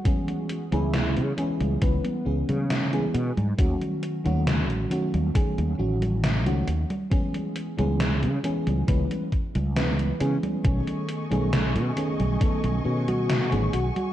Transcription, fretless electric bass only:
\new Staff \with { instrumentName = "Fretless electric bass" } { \clef bass \time 4/4 \key cis \minor \tempo 4 = 68 r8. cis,8 cis16 r16 cis,16 cis,16 r16 cis,16 cis8. b,16 gis,16 | dis,16 r8 dis,8 a,,16 r16 dis,16 r16 dis,16 a,,8. cis,16 dis,16 r16 | r8. cis,8 cis16 r16 cis,16 cis,16 r8 cis,8. cis16 r16 | b,,16 r8 b,,8 b,16 r16 b,,16 r16 b,,16 b,8. a,,16 b,,16 r16 | }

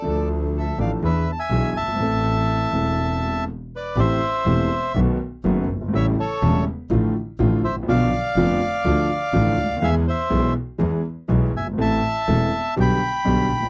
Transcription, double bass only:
\new Staff \with { instrumentName = "Double bass" } { \clef bass \time 4/4 \key a \minor \tempo 4 = 123 d,4. a,,8 e,8 r8 b,,8 g,,8 | a,,4. e,,4. r4 | a,,8 r8 e,,8 r8 b,,8 r8 fis,,8 g,,8 | a,,8 r8 e,,8 r8 a,,8 r8 a,,8 a,,8 |
b,,8 r8 f,,8 r8 d,8 r8 a,,8 d,8 | e,8 r8 b,,8 r8 e,8 r8 b,,8 g,,8 | a,,8 r8 e,,8 r8 b,,8 r8 b,,8 bes,,8 | }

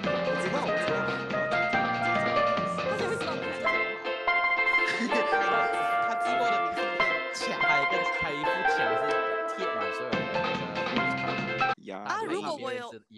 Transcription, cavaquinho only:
\new Staff \with { instrumentName = "Cavaquinho" } { \time 4/4 \key bes \mixolydian \tempo 4 = 143 <f' aes' c''>8 r16 <f' aes' bes'>8 r8 <f' aes' c''>4~ <f' aes' c''>16 r4 | <f' bes' d''>8 r16 <f' bes' d''>16 r16 <f' bes' d''>4~ <f' bes' d''>16 r4. | \key f \major <f' a' c''>8 r16 <f' a' c''>8 r16 <f' a' c''>8. r8 <f' a' c''>16 r16 <f' a' c''>8 r16 | <f' a' d''>8 r16 <f' a' d''>8 r16 <f' a' d''>8. r8 <f' a' e''>16 r16 <f' a' d''>8 r16 |
<f' bes' c''>8 r16 <f' bes' c''>8 r16 <f' bes' c''>8. r8 <f' bes' c''>16 r16 <f' bes' c''>8 r16 | <e' a' c''>8 r16 <e' a' c''>8 r16 <e' a' c''>8. r8 <e' a' d''>16 r16 <e' a' c''>8 r16 | <f' a' c''>8 r16 <f' a' c''>8 r16 <f' a' c''>8. r8 <f' a' c''>16 r16 <f' a' c''>8 r16 | }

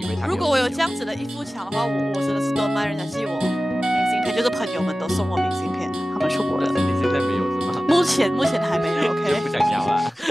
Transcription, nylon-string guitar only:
\new Staff \with { instrumentName = "Nylon-string guitar" } { \time 3/4 \key fis \mixolydian \tempo 4 = 107 << { <cis' fis'>16 gis'16 ais8 cis'8 gis'4. | gis'8 cis'8 e'8 gis'4. | <fis b dis' fis'>8 b8 dis'8 fis'8 cis'16 dis'8. | <b cis' fis'>8 fis'8 b8 fis'8 b8 fis'8 |
<b cis' fis'>8 fis'8 b8 fis'8 b8 fis'8 | <e' gis'>8 fis'16 gis'16 e'8 gis'8 e'8 gis'8 | } \\ { fis,2 ais,8 b,8 | cis2 dis8 cis8 | b,2~ b,8 fis8 | fis,4 fis4 cis4 |
fis,4 fis4 cis4 | e4 b4 b,4 | } >> }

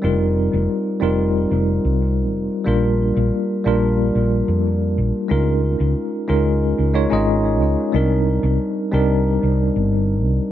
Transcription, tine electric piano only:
\new Staff \with { instrumentName = "Tine electric piano" } { \time 4/4 \key c \minor \tempo 4 = 91 <g c' ees' f' bes'>4. <g c' ees' f' bes'>2~ <g c' ees' f' bes'>8 | <g bes d' f' bes'>4. <g bes d' f' bes'>2~ <g bes d' f' bes'>8 | <aes des' ees' f' bes'>4. <aes des' ees' f' bes'>4 <aes des' ees' f' des''>16 <aes des' ees' f' ees''>4~ <aes des' ees' f' ees''>16 | <g c' d' ees' bes'>4. <g c' d' ees' bes'>2~ <g c' d' ees' bes'>8 | }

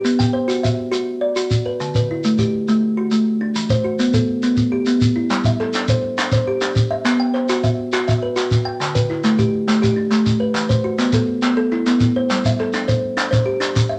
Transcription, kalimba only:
<<
  \new Staff \with { instrumentName = "Kalimba" } { \time 12/8 \key g \major \tempo 4. = 137 g'8 g''8 c''4 e''4. r8 d''4. b'8~ | b'8 b'8 e'4 g'4. r8 fis'4. d'8~ | d'8 c''8 fis'4 a'4. r8 g'4. e'8~ | e'8 e''8 a'4 c''4. c''8 g'4. e''8~ |
e''8 g''8 c''4 e''4. e''8 b'4. g''8~ | g''8 b'8 e'4 g'4. g'8 d'4. b'8~ | b'8 c''8 fis'4 a'4. a'8 e'4. c''8~ | c''8 e''8 a'4 c''4. c''8 g'4. e''8 | }
  \new Staff \with { instrumentName = "Kalimba" } { \time 12/8 \key g \major b4 r8 fis'4 r8 fis'4 r8 fis'4 r8 | d4 r8 a4 r8 a4 r8 a4 r8 | e4 r8 b4 r8 b4 r8 b4 r8 | g4 r8 d'4 r8 d'4 r8 d'4 r8 |
b4 r8 fis'4 r8 fis'4 r8 fis'4 r8 | d4 r8 a4 r8 a4 r8 a4 r8 | e4 r8 b4 r8 b4 r8 b4 r8 | g4 r8 d'4 r8 d'4 r8 d'4 r8 | }
>>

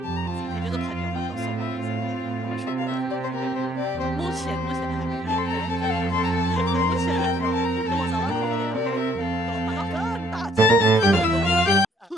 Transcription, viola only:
\new Staff \with { instrumentName = "Viola" } { \time 3/4 \key f \major \tempo 4 = 137 r8 c'4 c'4 c'8 | c'8 c'4 c'4 c'8 | r8 c'4 c'4 c'8 | c'8 c'4 c'4 c'8 |
c'4 c'4 c'4 | c'4 c'4 c'4 | c'4 d'4 c'4 | c'2~ c'8 r8 |
a'16 bes'16 a'8 g'16 f'16 e'8 f'8 g'8 | }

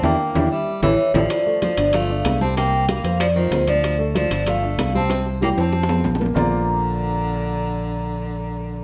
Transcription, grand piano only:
\new Staff \with { instrumentName = "Grand piano" } { \time 4/4 \key bes \major \tempo 4 = 190 <d' e' g'>8 r8 <d' e' g'>8 r4 <e' g' a'>8 r8 <e' g' a'>8 | r8 <a a'>8 <f f'>8 <d d'>8 <f f'>8 <d' d''>4 <g g'>8 | <c c'>4 <g g'>8 <c' c''>4 <f f'>4 <d' d''>8~ | <d' d''>8 <a a'>8 <f f'>8 <d d'>8 <f f'>8 <d' d''>4 <g g'>8 |
<c c'>4 <g g'>8 <c' c''>4 <f f'>4 <bes bes'>8 | <bes f' bes' c'' d''>1~ | <bes f' bes' c'' d''>1 | }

